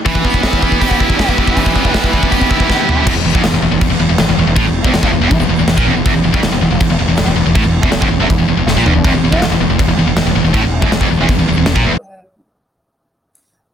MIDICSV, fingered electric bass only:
0, 0, Header, 1, 2, 480
1, 0, Start_track
1, 0, Tempo, 374298
1, 71, Time_signature, 4, 2, 24, 8
1, 15367, End_track
2, 0, Start_track
2, 0, Title_t, "Fingered electric bass"
2, 0, Program_c, 0, 33
2, 3932, Note_on_c, 0, 28, 96
2, 4037, Note_off_c, 0, 28, 0
2, 4045, Note_on_c, 0, 28, 86
2, 4149, Note_off_c, 0, 28, 0
2, 4157, Note_on_c, 0, 28, 76
2, 4273, Note_off_c, 0, 28, 0
2, 4295, Note_on_c, 0, 29, 90
2, 4388, Note_off_c, 0, 29, 0
2, 4395, Note_on_c, 0, 28, 92
2, 4513, Note_off_c, 0, 28, 0
2, 4526, Note_on_c, 0, 28, 77
2, 4634, Note_off_c, 0, 28, 0
2, 4642, Note_on_c, 0, 28, 80
2, 4749, Note_off_c, 0, 28, 0
2, 4757, Note_on_c, 0, 28, 77
2, 4873, Note_off_c, 0, 28, 0
2, 4890, Note_on_c, 0, 28, 67
2, 4990, Note_off_c, 0, 28, 0
2, 4998, Note_on_c, 0, 28, 85
2, 5114, Note_off_c, 0, 28, 0
2, 5122, Note_on_c, 0, 28, 80
2, 5236, Note_off_c, 0, 28, 0
2, 5246, Note_on_c, 0, 28, 66
2, 5358, Note_off_c, 0, 28, 0
2, 5364, Note_on_c, 0, 28, 87
2, 5477, Note_off_c, 0, 28, 0
2, 5486, Note_on_c, 0, 28, 77
2, 5598, Note_off_c, 0, 28, 0
2, 5605, Note_on_c, 0, 28, 90
2, 5717, Note_off_c, 0, 28, 0
2, 5726, Note_on_c, 0, 28, 79
2, 5838, Note_off_c, 0, 28, 0
2, 5850, Note_on_c, 0, 33, 107
2, 5949, Note_off_c, 0, 33, 0
2, 5956, Note_on_c, 0, 28, 83
2, 6184, Note_off_c, 0, 28, 0
2, 6212, Note_on_c, 0, 28, 91
2, 6311, Note_off_c, 0, 28, 0
2, 6319, Note_on_c, 0, 28, 88
2, 6433, Note_off_c, 0, 28, 0
2, 6450, Note_on_c, 0, 29, 93
2, 6549, Note_off_c, 0, 29, 0
2, 6557, Note_on_c, 0, 28, 78
2, 6661, Note_off_c, 0, 28, 0
2, 6668, Note_on_c, 0, 28, 86
2, 6787, Note_off_c, 0, 28, 0
2, 6807, Note_on_c, 0, 28, 72
2, 6902, Note_off_c, 0, 28, 0
2, 6909, Note_on_c, 0, 28, 87
2, 7021, Note_off_c, 0, 28, 0
2, 7028, Note_on_c, 0, 28, 70
2, 7147, Note_off_c, 0, 28, 0
2, 7157, Note_on_c, 0, 28, 70
2, 7263, Note_off_c, 0, 28, 0
2, 7271, Note_on_c, 0, 28, 76
2, 7388, Note_off_c, 0, 28, 0
2, 7411, Note_on_c, 0, 34, 102
2, 7515, Note_off_c, 0, 34, 0
2, 7523, Note_on_c, 0, 28, 115
2, 7635, Note_off_c, 0, 28, 0
2, 7644, Note_on_c, 0, 28, 76
2, 7755, Note_off_c, 0, 28, 0
2, 7771, Note_on_c, 0, 28, 104
2, 7879, Note_off_c, 0, 28, 0
2, 7886, Note_on_c, 0, 28, 84
2, 7996, Note_off_c, 0, 28, 0
2, 8004, Note_on_c, 0, 28, 84
2, 8115, Note_off_c, 0, 28, 0
2, 8130, Note_on_c, 0, 29, 100
2, 8229, Note_off_c, 0, 29, 0
2, 8237, Note_on_c, 0, 28, 96
2, 8351, Note_off_c, 0, 28, 0
2, 8365, Note_on_c, 0, 28, 83
2, 8475, Note_off_c, 0, 28, 0
2, 8484, Note_on_c, 0, 28, 86
2, 8594, Note_off_c, 0, 28, 0
2, 8607, Note_on_c, 0, 28, 86
2, 8716, Note_off_c, 0, 28, 0
2, 8728, Note_on_c, 0, 28, 66
2, 8836, Note_off_c, 0, 28, 0
2, 8852, Note_on_c, 0, 28, 91
2, 8958, Note_off_c, 0, 28, 0
2, 8969, Note_on_c, 0, 28, 73
2, 9077, Note_off_c, 0, 28, 0
2, 9082, Note_on_c, 0, 28, 64
2, 9193, Note_off_c, 0, 28, 0
2, 9209, Note_on_c, 0, 28, 85
2, 9313, Note_off_c, 0, 28, 0
2, 9321, Note_on_c, 0, 28, 88
2, 9432, Note_off_c, 0, 28, 0
2, 9450, Note_on_c, 0, 28, 85
2, 9557, Note_off_c, 0, 28, 0
2, 9567, Note_on_c, 0, 28, 88
2, 9675, Note_off_c, 0, 28, 0
2, 9684, Note_on_c, 0, 33, 95
2, 9794, Note_off_c, 0, 33, 0
2, 9810, Note_on_c, 0, 28, 86
2, 10028, Note_off_c, 0, 28, 0
2, 10044, Note_on_c, 0, 28, 92
2, 10153, Note_off_c, 0, 28, 0
2, 10170, Note_on_c, 0, 28, 92
2, 10277, Note_off_c, 0, 28, 0
2, 10287, Note_on_c, 0, 29, 100
2, 10395, Note_off_c, 0, 29, 0
2, 10412, Note_on_c, 0, 28, 76
2, 10514, Note_off_c, 0, 28, 0
2, 10522, Note_on_c, 0, 28, 96
2, 10632, Note_off_c, 0, 28, 0
2, 10646, Note_on_c, 0, 28, 67
2, 10747, Note_off_c, 0, 28, 0
2, 10754, Note_on_c, 0, 28, 82
2, 10863, Note_off_c, 0, 28, 0
2, 10871, Note_on_c, 0, 28, 73
2, 10976, Note_off_c, 0, 28, 0
2, 10984, Note_on_c, 0, 28, 72
2, 11098, Note_off_c, 0, 28, 0
2, 11105, Note_on_c, 0, 28, 81
2, 11223, Note_off_c, 0, 28, 0
2, 11235, Note_on_c, 0, 34, 97
2, 11348, Note_off_c, 0, 34, 0
2, 11356, Note_on_c, 0, 28, 98
2, 11468, Note_off_c, 0, 28, 0
2, 11476, Note_on_c, 0, 28, 89
2, 11588, Note_off_c, 0, 28, 0
2, 11601, Note_on_c, 0, 28, 103
2, 11708, Note_off_c, 0, 28, 0
2, 11716, Note_on_c, 0, 28, 89
2, 11828, Note_off_c, 0, 28, 0
2, 11834, Note_on_c, 0, 28, 76
2, 11947, Note_off_c, 0, 28, 0
2, 11959, Note_on_c, 0, 29, 99
2, 12065, Note_off_c, 0, 29, 0
2, 12073, Note_on_c, 0, 28, 89
2, 12179, Note_off_c, 0, 28, 0
2, 12186, Note_on_c, 0, 28, 86
2, 12296, Note_off_c, 0, 28, 0
2, 12303, Note_on_c, 0, 28, 87
2, 12413, Note_off_c, 0, 28, 0
2, 12421, Note_on_c, 0, 28, 74
2, 12540, Note_off_c, 0, 28, 0
2, 12558, Note_on_c, 0, 28, 71
2, 12652, Note_off_c, 0, 28, 0
2, 12660, Note_on_c, 0, 28, 93
2, 12772, Note_off_c, 0, 28, 0
2, 12779, Note_on_c, 0, 28, 73
2, 12894, Note_off_c, 0, 28, 0
2, 12901, Note_on_c, 0, 28, 73
2, 13017, Note_off_c, 0, 28, 0
2, 13024, Note_on_c, 0, 28, 77
2, 13137, Note_off_c, 0, 28, 0
2, 13145, Note_on_c, 0, 28, 84
2, 13257, Note_off_c, 0, 28, 0
2, 13265, Note_on_c, 0, 28, 86
2, 13381, Note_off_c, 0, 28, 0
2, 13391, Note_on_c, 0, 28, 82
2, 13504, Note_off_c, 0, 28, 0
2, 13520, Note_on_c, 0, 33, 93
2, 13624, Note_off_c, 0, 33, 0
2, 13632, Note_on_c, 0, 28, 83
2, 13856, Note_off_c, 0, 28, 0
2, 13883, Note_on_c, 0, 28, 98
2, 13986, Note_off_c, 0, 28, 0
2, 13993, Note_on_c, 0, 28, 80
2, 14106, Note_off_c, 0, 28, 0
2, 14115, Note_on_c, 0, 29, 90
2, 14227, Note_off_c, 0, 29, 0
2, 14241, Note_on_c, 0, 28, 77
2, 14349, Note_off_c, 0, 28, 0
2, 14364, Note_on_c, 0, 28, 98
2, 14468, Note_off_c, 0, 28, 0
2, 14476, Note_on_c, 0, 28, 80
2, 14587, Note_off_c, 0, 28, 0
2, 14605, Note_on_c, 0, 28, 84
2, 14711, Note_off_c, 0, 28, 0
2, 14732, Note_on_c, 0, 28, 66
2, 14835, Note_off_c, 0, 28, 0
2, 14843, Note_on_c, 0, 28, 70
2, 14950, Note_off_c, 0, 28, 0
2, 14955, Note_on_c, 0, 28, 76
2, 15066, Note_off_c, 0, 28, 0
2, 15082, Note_on_c, 0, 34, 100
2, 15183, Note_off_c, 0, 34, 0
2, 15190, Note_on_c, 0, 28, 113
2, 15303, Note_off_c, 0, 28, 0
2, 15309, Note_on_c, 0, 28, 76
2, 15367, Note_off_c, 0, 28, 0
2, 15367, End_track
0, 0, End_of_file